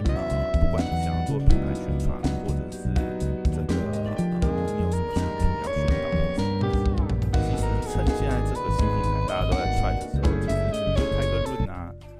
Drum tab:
CC |------------|------------|------------|------------|
HH |x-x-x-x-x-x-|x-x-x-x-x-x-|x-x-x-x-x-x-|x-x-x-x-x-x-|
SD |------o-----|------o-----|------o-----|------o-----|
T1 |------------|------------|------------|------------|
T2 |------------|------------|------------|------------|
FT |------------|------------|------------|------------|
BD |o---o-------|o-----------|o---o-------|o-----------|

CC |------------|x-----------|------------|------------|
HH |------------|--x-x-x-x-x-|x-x-x-x-x-x-|x-x-x-x-x-x-|
SD |o---o-------|------o-----|------o-----|------o-----|
T1 |--o---------|------------|------------|------------|
T2 |------o-----|------------|------------|------------|
FT |----------oo|------------|------------|------------|
BD |o------ooo--|o-----o-----|o-----o-----|o-----o-----|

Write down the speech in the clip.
呃，不管你想要做品牌宣传，或者是。这个呃，你有什么产品要宣导或什么东西？其实趁现在这个新平台大家都在 try 的时候，其实你就开个 room 啊，